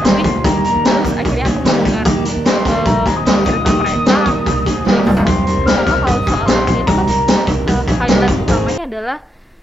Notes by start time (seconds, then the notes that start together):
0.04 D2 D#3 G3 A#3 D#4 G4 C6, snare, closed hi-hat
0.24 D2 G#3 A#3 D#4 F4 G4 C6, kick, closed hi-hat
0.44 D#2 D#3 G3 A#3 D#4 G4 A#5, kick, closed hi-hat
0.64 A#3 D4 D#4 G4 A#4 A#5, closed hi-hat
0.75 D#2
0.85 D#3 G3 A#3 D#4 G4, snare, closed hi-hat
1.04 D#2 A#3 D4 D#4 G4 A#4, kick, closed hi-hat
1.25 C2 G3 A#3 D#4 G4, kick, closed hi-hat
1.45 D2 A#3 C4 D#4 G4 G#4, kick, closed hi-hat
1.64 D#2 D#3 G3 A#3 D#4 G4, snare, closed hi-hat
1.84 D2 G#3 A#3 D#4 F4 G4, kick, closed hi-hat
2.04 D#2 D#3 G3 A#3 D#4 G4, kick, closed hi-hat
2.23 A#3 D4 D#4 G4 A#4, closed hi-hat
2.36 D#2
2.44 D#3 G3 A#3 D#4 G4 C6, snare, closed hi-hat
2.64 D#2 A#3 D4 D#4 G4 A#4, kick, snare, closed hi-hat
2.85 A#1 G3 A#3 D#4 G4 A#5, kick, closed hi-hat
3.04 D#2 A#3 C4 D#4 G4 G#4, kick, closed hi-hat
3.16 D#6
3.25 D2 D#3 G3 A#3 D#4 G4, snare, closed hi-hat
3.45 D2 G#3 A#3 D#4 F4 G4 D#6, kick, closed hi-hat
3.65 D#2 D#3 G3 A#3 D#4 G4, kick, closed hi-hat
3.85 A#3 D4 D#4 G4 A#4, closed hi-hat
3.96 D#2
4.05 D#3 G3 A#3 D#4 G4, snare, closed hi-hat
4.25 D#2 A#3 D4 D#4 G4 A#4, kick, closed hi-hat
4.45 C2 G3 A#3 D#4 G4, kick, closed hi-hat
4.64 D2 A#3 C4 D#4 G4 G#4, kick, closed hi-hat
4.85 D#2 D#3 G3 A#3 D#4 G4, snare
4.97 high tom
5.05 C2 C4 D#4 F4 G4, mid tom
5.17 floor tom
5.25 C3 G3 C4 D#4 G4 C5 C6, kick, closed hi-hat
5.45 C4 D4 D#4 G4 A#4, closed hi-hat
5.57 C2
5.66 C3 G3 C4 D#4 G4 F6, snare, closed hi-hat
5.86 C2 C4 D4 D#4 G4 A#4, kick, snare, closed hi-hat
6.06 G1 G3 C4 D#4 G4 D#6, kick, closed hi-hat
6.26 F1 C4 D#4 G4 G#4, kick, closed hi-hat
6.46 A#1 C3 G3 C4 D#4 G4 C6, snare, closed hi-hat
6.66 A#1 G#3 C4 D#4 F4 G4, kick, closed hi-hat
6.87 C2 C3 G3 C4 D#4 G4 A#5, kick, closed hi-hat
7.07 C2 C4 D4 D#4 G4 A#4 A#5, closed hi-hat
7.27 C3 G3 C4 D#4 G4, snare, closed hi-hat
7.47 C2 C4 D4 D#4 G4 A#4, kick, closed hi-hat
7.67 C2 G3 C4 D#4 G4, kick, closed hi-hat
7.88 A#1 C4 D#4 G4 G#4, kick, closed hi-hat
8.07 C2 C3 G3 C4 D#4 G4, snare, closed hi-hat
8.27 G1 G#3 C4 D#4 F4 G4, kick, closed hi-hat
8.46 G#1 G#3 C4 D#4 G#4 A#4, kick, closed hi-hat
8.67 C4 D#4 A#4 C5, closed hi-hat